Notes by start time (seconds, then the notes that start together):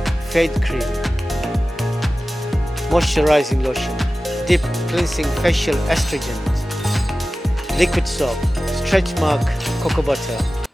Already playing: F1 F3 D#4 F4 G#4 C5 D#5 F5 G#5
0.07 kick, clap, closed hi-hat, shaker
0.21 shaker
0.31 open hi-hat, ride, shaker
0.45 closed hi-hat, shaker
0.56 kick, closed hi-hat, shaker
0.70 F1 F3 F4 G#4 C5 D#5, shaker
0.81 D#5, open hi-hat, ride, shaker
0.87 closed hi-hat
0.94 closed hi-hat, shaker
1.05 F2 F3 F4 G#4 C5 D#5, kick, clap, closed hi-hat, shaker
1.19 finger snap, shaker
1.30 F1 A#3 F4 G#4 C5 D#5 F5, open hi-hat, ride, shaker
1.43 A#1 A#3 F#4 G#4 A#4 D5 F5, finger snap, closed hi-hat, shaker
1.54 F5, kick, closed hi-hat, shaker
1.68 shaker
1.79 A#1 A#3 F#4 G#4 A#4 D5, finger snap, open hi-hat, ride, shaker
1.93 closed hi-hat, shaker
2.03 kick, clap, closed hi-hat, shaker
2.18 shaker
2.28 open hi-hat, ride, shaker
2.42 A#4, closed hi-hat, shaker
2.53 A#1 A#3 F#4 G#4 A#4 F5, kick, closed hi-hat, shaker
2.67 shaker
2.77 clap, open hi-hat, ride, shaker
2.84 closed hi-hat
2.91 A#1 A#3 F#4 G#4 A#4 F5 G#5, closed hi-hat, shaker
3.02 kick, clap, closed hi-hat, shaker
3.16 A#1 A#3 F#4 G#4 A#4 C5 G#5, finger snap, shaker
3.27 open hi-hat, ride, shaker
3.40 finger snap, closed hi-hat, shaker
3.51 D#4, kick, closed hi-hat, shaker
3.64 clap, shaker
3.75 A#1 A#3 F4 F#4 G#4 C#5 D#5 F5, finger snap, open hi-hat, ride, shaker
3.90 closed hi-hat, shaker
4.00 kick, clap, closed hi-hat, shaker
4.14 shaker
4.25 C5, open hi-hat, ride, shaker
4.39 C5, closed hi-hat, shaker
4.50 kick, closed hi-hat, shaker
4.63 A#1 A#3 F4 F#4 C#5 D#5, shaker
4.74 open hi-hat, ride, shaker
4.81 closed hi-hat
4.88 closed hi-hat, shaker
4.98 A#1 A#3 F4 F#4 C#5 D#5, kick, clap, closed hi-hat, shaker
5.12 finger snap, shaker
5.23 A#1 F4 F#4 C#5 D#5, open hi-hat, ride, shaker
5.37 G#1 G#3 F#4 G#4 A#4 C5, finger snap, shaker
5.48 A#4 A#5, kick, closed hi-hat, shaker
5.62 shaker
5.72 G#1 G#3 F#4 G#4 A#4 C5, finger snap, open hi-hat, ride, shaker
5.86 closed hi-hat, shaker
5.97 kick, clap, closed hi-hat, shaker
6.11 shaker
6.22 open hi-hat, ride, shaker
6.26 C5
6.35 closed hi-hat, shaker
6.46 G#1 G#3 F#4 G#4 A#4 D#5, kick, closed hi-hat, shaker
6.60 shaker
6.70 clap, open hi-hat, ride, shaker
6.78 closed hi-hat
6.84 G#2 G#3 F#4 G#4 A#4 D#5 G#5, closed hi-hat, shaker
6.95 kick, clap, closed hi-hat, shaker
7.09 F1 F3 F4 G#4 C5 D#5 G#5, finger snap, shaker
7.20 open hi-hat, ride, shaker
7.34 finger snap, closed hi-hat, shaker
7.45 kick, closed hi-hat, shaker
7.58 clap, shaker
7.69 F1 F3 F4 G#4 C5 D#5 F5, finger snap, open hi-hat, ride, shaker
7.83 closed hi-hat, shaker
7.94 kick, clap, closed hi-hat, shaker
8.08 shaker
8.19 open hi-hat, ride, shaker
8.32 closed hi-hat, shaker
8.43 kick, closed hi-hat, shaker
8.57 F1 F3 F4 G#4 C5 D#5, shaker
8.68 D#5, open hi-hat, ride, shaker
8.74 closed hi-hat
8.81 closed hi-hat, shaker
8.92 F2 F3 F4 G#4 C5 D#5, kick, clap, closed hi-hat, shaker
9.06 finger snap, shaker
9.17 F2 A#3 F4 G#4 C5 D#5 F5, open hi-hat, ride, shaker
9.30 A#1 A#3 F#4 G#4 A#4 D5 F5, finger snap, closed hi-hat, shaker
9.41 F5, kick, closed hi-hat, shaker
9.55 shaker
9.66 A#1 A#3 F#4 G#4 A#4 D5, finger snap, open hi-hat, ride, shaker
9.80 closed hi-hat, shaker
9.90 kick, clap, closed hi-hat, shaker
10.05 shaker
10.15 open hi-hat, ride, shaker
10.29 A#4, closed hi-hat, shaker
10.40 A#1 A#3 F#4 G#4 A#4 F5, kick, closed hi-hat, shaker
10.54 shaker